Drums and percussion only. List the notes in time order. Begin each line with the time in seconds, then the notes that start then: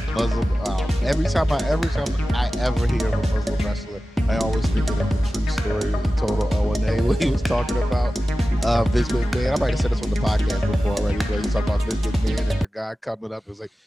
0.18 closed hi-hat, ride
0.31 low woodblock
0.42 kick, ride
0.65 closed hi-hat, ride
0.78 closed hi-hat
0.89 kick, snare, ride
1.13 closed hi-hat, ride, low woodblock
1.25 mid tom, high bongo
1.36 kick, ride
1.49 snare
1.59 closed hi-hat, ride, low woodblock
1.71 snare
1.83 finger snap, kick, snare, ride
1.96 mid tom, high bongo, low woodblock
2.05 closed hi-hat, ride
2.29 kick, ride
2.53 closed hi-hat, ride
2.66 closed hi-hat
2.77 kick, snare, ride
2.89 closed hi-hat, mid tom
3.00 closed hi-hat, ride, low woodblock
3.13 mid tom, high bongo
3.23 kick, snare, ride, high bongo
3.47 closed hi-hat, ride, high bongo
3.59 kick, snare, ride
4.17 kick, ride
4.41 closed hi-hat, ride
4.53 closed hi-hat
4.64 kick, snare, ride
4.88 closed hi-hat, ride, low woodblock
5.00 mid tom, high bongo
5.11 kick, ride
5.23 snare
5.34 closed hi-hat, ride
5.47 snare
5.58 finger snap, kick, snare, ride
5.70 mid tom, high bongo, low woodblock
5.81 closed hi-hat, ride
5.94 low woodblock
6.05 kick, ride
6.28 closed hi-hat, ride
6.41 closed hi-hat
6.51 kick, snare, ride
6.75 closed hi-hat, ride, low woodblock
6.87 mid tom, ride, high bongo
6.99 kick, open hi-hat, high bongo
7.22 closed hi-hat, ride, high bongo
7.34 kick, ride
7.45 finger snap, kick, snare, ride
7.68 closed hi-hat, ride
7.81 low woodblock
7.92 kick, ride
8.15 closed hi-hat, ride
8.28 closed hi-hat
8.39 kick, snare, ride
8.62 closed hi-hat, ride, low woodblock
8.75 mid tom, high bongo
8.86 kick, ride
8.99 snare
9.09 closed hi-hat, ride
9.21 snare
9.33 finger snap, kick, snare, ride
9.45 mid tom, high bongo, low woodblock
9.56 closed hi-hat, ride
9.69 low woodblock
9.80 kick, ride
10.03 closed hi-hat, ride
10.16 closed hi-hat
10.26 kick, snare, ride
10.39 closed hi-hat
10.50 closed hi-hat, ride, low woodblock
10.63 mid tom, ride, high bongo
10.74 kick, open hi-hat, high bongo
10.97 closed hi-hat, ride, high bongo
11.09 kick, ride
11.20 finger snap, kick, snare, ride
11.44 closed hi-hat, ride
11.56 low woodblock
11.67 kick, ride
11.80 cabasa
11.91 closed hi-hat, ride
12.03 closed hi-hat, cabasa
12.14 kick, snare, ride
12.27 cabasa
12.38 closed hi-hat, ride, low woodblock
12.50 mid tom, high bongo, cabasa
12.61 kick, ride